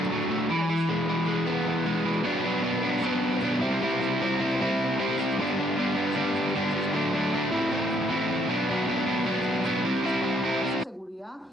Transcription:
overdriven electric guitar
Already playing: B2 A3 D4
0.11 F#3
0.31 A3
0.50 E3
0.69 E3
0.89 G#3
1.09 E3
1.27 G#3
1.46 B3
1.66 E3
1.86 G#3
2.04 E3
2.23 B2 F#3 B3 D4
2.44 F#3 B3 D4
2.63 B2 F#3 B3 D4
2.82 F#3 B3 D4
3.02 B2 F#3 B3 D4
3.42 B2 F#3 B3 D4
3.61 C3 G3 C4 E4
3.81 C3 G3 C4 E4
4.00 G3 C4 E4
4.20 C3 G3 C4 E4
4.40 G3 C4 E4
4.60 C3 G3 C4 E4
4.98 C3 G3 C4 E4
5.18 G3 C4 E4
5.38 G2 D3 G3 B3 D4
5.58 G3 B3 D4
5.76 D3 G3 B3 D4
5.95 G3 B3 D4
6.15 G2 D3 G3 B3 D4
6.55 D3 G3 B3 D4
6.73 G3 B3 D4
6.93 D3 F#3 A3 D4
7.13 F#3 A3 D4
7.32 D3 F#3 A3 D4
7.52 A2 E3 A3 C4 E4
7.71 A2 E3 A3 C4 E4
8.09 E3 A3 C4 E4
8.28 A3 C4 E4
8.48 B2 F#3 B3 D4
8.69 F#3 B3 D4
8.88 B2 F#3 B3 D4
9.06 F#3 B3 D4
9.25 B2 F#3 B3 D4
9.64 B2 F#3 B3 D4
9.85 C3 G3 C4 E4
10.04 C3 G3 C4 E4
10.23 G3 C4 E4
10.43 C3 G3 C4 E4
10.63 G3 C4 E4

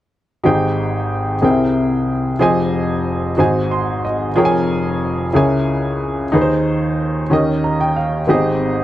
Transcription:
upright piano
0.44 G#1 G#2 D#4 G4 G#4 C5 G5
1.41 C2 C3 D#4 G#4 A#4 C5 G5
1.48 E4
2.39 F1 F2 F4 G#4 C5 D#5 G#5
3.37 G#1 G#2 F#4 G#4 C5 D#5 G#5
3.71 C6
4.05 D#5
4.36 F1 F2 F4 G#4 A#4 C#5 G5
4.45 G#5
5.33 C#2 C#3 E4 G#4 A#4 C#5 G#5
6.32 D#2 D#3 D#4 G#4 B4
6.41 C5
7.30 D#2 D#3 C#4 D#4 G4 A#4 D#5
7.64 A#5
7.81 G5
7.96 F5
8.27 G#1 G#2 B3 D#4 G4 G#4 D#5
8.34 C4

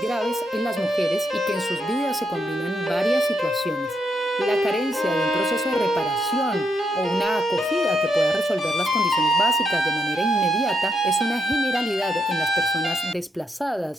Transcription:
violin
Already playing: C5
0.21 A#4
0.48 C5
0.77 D5
1.30 C5
1.56 A#4
1.82 G#4
2.35 G4
2.87 D5
3.39 C5
3.90 B4
4.41 G4
4.69 G#4
4.95 D#4 C5
5.72 A#4
5.98 G#4
6.52 G4
6.79 G#4
7.06 A#4
7.57 D#5
8.08 D5
8.61 D6
8.86 C6
9.12 A#5
9.65 G5
10.16 G#5
10.68 A#5
10.94 G#5
11.20 G5
11.75 F5
12.02 A5
12.31 G5
12.84 F5

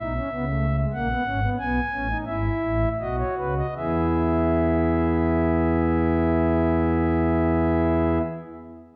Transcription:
pipe organ
Already playing: E5
0.00 B1 B2 D#4
0.16 C#4
0.31 C#2 C#3 B3
0.47 A3
0.78 G#3
0.93 A#1 A#2 A#3 F#5
1.09 B3
1.25 G#1 G#2 C#4
1.43 B3
1.59 B1 B2 B3 G#5
1.92 A1 A2 C#4
2.09 D#4
2.26 G#1 G#2 E4 E5
2.62 A1 A2
3.00 B1 B2 F#4 D#5
3.18 C#5
3.37 C#2 C#3 B4
3.57 D#5
3.76 E2 E3 B3 E4 G#4 E5

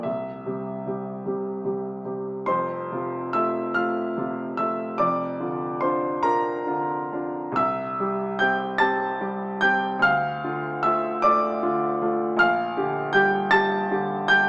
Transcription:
grand piano
0.03 C2 E5
0.46 C3 G3 G4
0.86 C3 G3 G4
1.26 C3 G3 G4
1.65 C3 G3 G4
2.05 C3 G3 G4
2.46 F1 F2 C5 C6
2.92 C3 F4
3.33 A3 F4 E5 E6
3.74 A3 F4 F5 F6
4.18 C3 F4
4.57 A3 F4 E5 E6
4.98 F1 F2 D5 D6
5.40 D3 F4
5.81 D4 F4 C5 C6
6.23 D4 F4 A#4 A#5
6.67 D3 F4
7.12 D4 F4
7.52 C2
7.56 E5 E6
8.00 G3 G4
8.39 C4 G4 G5 G6
8.78 C4 G4 A5 A6
9.21 G3 G4
9.61 C4 G4 G5 G6
9.99 D2 F6
10.03 F5
10.44 D3 F4
10.83 A3 F4 E5 E6
11.22 A3 F4 D5 D6
11.63 D3 F4
12.02 A3 F4
12.36 A#1 F5 F6
12.77 D3 G4
13.13 G3 G4 G5 G6
13.51 G3 G4 A5 A6
13.91 D3 G4
14.28 G3 G4 G5 G6

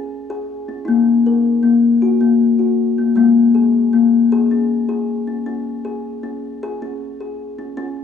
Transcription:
kalimba
Already playing: C#4
0.30 G#4
0.68 C#4
0.85 A#3 D#4
1.26 A#4
1.63 A#3
2.02 F#4
2.21 A#3
2.59 F#4
2.98 A#3
3.15 G#3 A#3
3.55 G#4
3.93 A#3
4.32 G#4
4.51 C#4
4.89 G#4
5.27 C#4
5.46 C#4
5.85 G#4
6.23 C#4
6.63 G#4
6.82 C#4
7.21 G#4
7.59 C#4
7.77 C#4

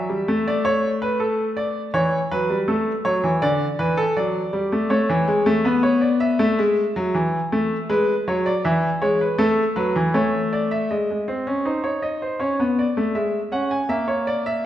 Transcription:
grand piano
Already playing: E5
0.09 G3
0.28 A3
0.48 D5
0.65 C#5
1.02 B4
1.20 A4
1.57 D5
1.94 E3 C#5
2.31 F#3 B4
2.50 G3
2.68 A3 A4
3.05 F#3 C#5
3.24 E3
3.42 D3 D5
3.79 E3 B4
3.97 A4
4.17 F#3 D5
4.53 G3
4.72 A3
4.90 A3 C#5
5.09 E3
5.28 G#3
5.46 A3
5.65 B3 B4
5.83 C#5
6.01 D5
6.20 E5
6.39 A3
6.59 G#3
6.96 F#3
7.14 E3
7.52 A3
7.89 G#3 B4
8.28 F#3 C#5
8.46 D5
8.64 E3 E5
9.02 G#3 C#5
9.21 B4
9.38 A3 A4
9.76 F#3 B4
9.96 E3
10.14 A3 C#5
10.53 D5
10.71 E5
10.91 G#3 D#5
11.11 G#3
11.28 C4
11.47 C#4
11.65 D#4 C5
11.84 C#5
12.02 D#5
12.22 C5
12.39 C#4 C#5
12.60 B3
12.79 D5
12.97 A3
13.15 G#3 E5
13.52 C#4 F#5
13.71 G#5
13.89 A#3 E5
14.08 C#5
14.27 D5
14.46 E5

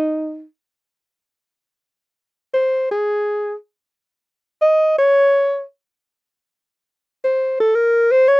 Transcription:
alto saxophone
Already playing: D#4
2.54 C5
2.91 G#4
4.62 D#5
4.98 C#5
7.24 C5
7.60 A4
7.75 A#4
8.11 C5
8.28 C#5

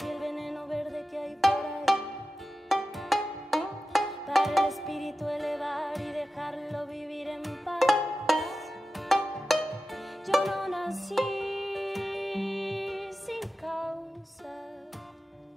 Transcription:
shamisen
Already playing: C5
1.44 G#4
1.88 G4
2.71 G4
3.12 G#4
3.53 G4
3.95 G#4
4.36 G4
4.57 G4
5.41 G#4
5.58 G4
5.86 G#4
6.04 G4
7.81 C5
7.89 G#4
8.29 D#4
8.54 G4
9.11 G4
9.51 D#5
10.34 D5
11.18 C5

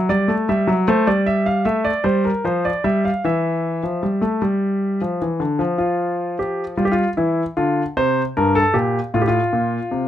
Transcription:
grand piano
0.09 G3 D5
0.28 A3
0.49 G3 E5
0.67 F#3
0.88 A3 C5
1.07 G3 D5
1.26 E5
1.46 F5
1.65 A3 E5
1.85 D5
2.04 G3 C5
2.25 A#4
2.44 F3 C5
2.65 D5
2.84 G3 E5
3.05 F5
3.25 E3 E5
3.83 F3
4.03 G3
4.21 A3
4.42 G3
5.01 F3
5.22 E3
5.40 D3
5.59 F3
5.78 F4
6.39 G4
6.77 G3 F4
6.85 G4
6.92 F4
7.17 E3 E4
7.57 D3 F4
7.97 C3 C5
8.37 G2 A#4
8.55 A4
8.74 A#2 G4
9.14 A2 F4
9.22 G4
9.28 F4
9.53 A#2
9.91 C3

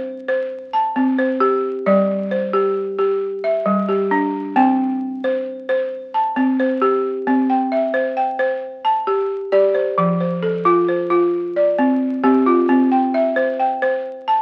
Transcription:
balafon
Already playing: C5 F5
0.28 C5
0.73 A5
0.96 C4
1.18 C5
1.40 G4
1.86 G3 D5
2.31 C5
2.53 G4
2.99 G4
3.44 E5
3.66 G3
3.89 G4
4.11 D4
4.56 C4 G5
5.24 C5
5.69 C5
6.14 A5
6.36 C4
6.60 C5
6.82 G4
7.27 C4
7.50 G5
7.72 E5
7.94 C5
8.17 G5
8.39 C5
8.85 A5
9.07 G4
9.52 G4 D5
9.74 C5
9.98 F3
10.20 C5
10.43 A4
10.65 F4
10.88 C5
11.10 F4
11.56 D5
11.79 C4
12.24 C4 G4
12.46 F4
12.69 C4
12.92 G5
13.14 E5
13.36 C5
13.59 G5
13.82 C5
14.28 A5

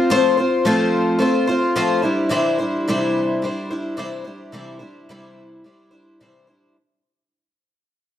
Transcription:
twelve-string acoustic guitar
Already playing: C4 F4
0.10 F3 A3 C4 F4 C5
0.37 C4 F4 C5
0.65 F3 A3 C4 F4 C5
1.19 A3 C4 F4 C5
1.47 C4 F4 C5
1.76 F3 A3 C4 F4 C5
2.02 G3 D4 E4 C5
2.29 C3 E3 G3 D4 E4 C5
2.58 G3 D4 E4 C5
2.88 C3 E3 G3 D4 E4 C5
3.42 G3 D4 E4 C5
3.70 G3 D4 E4 C5
3.97 C3 E3 G3 D4 E4 C5
4.24 G3 D4 E4 C5
4.52 C3 E3 G3 D4 E4 C5
4.79 G3 D4 E4 C5
5.09 C3 E3 G3 D4 E4 C5
5.64 G3 D4 E4 C5
5.91 G3 D4 E4 C5
6.20 C3 E3 G3 D4 E4 C5
6.47 G3 D4 E4 C5

